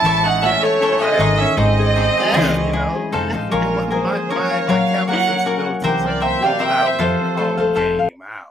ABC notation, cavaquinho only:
X:1
M:3/4
L:1/8
Q:"Swing" 1/4=156
K:C#m
V:1 name="Cavaquinho"
[EAce]2 [EAce] [Ace] [EAce] [Ace] | [DGcd]2 [DG^Bd]2 [DGBd] [GBd] | [EG]2 [EG]2 [_EA=c=f] [Acf] | [K:Bbm] [Bdfa]2 [Bfa]2 [Bdfa]2 |
[GBd]2 [GBdg] [Bdg] [GBdg]2 | [Bc=e=g]2 [Bceg] [ceg] [Bceg] [ceg] | [F=Acf]2 [FAcf] [Acf] [FAcf]2 |]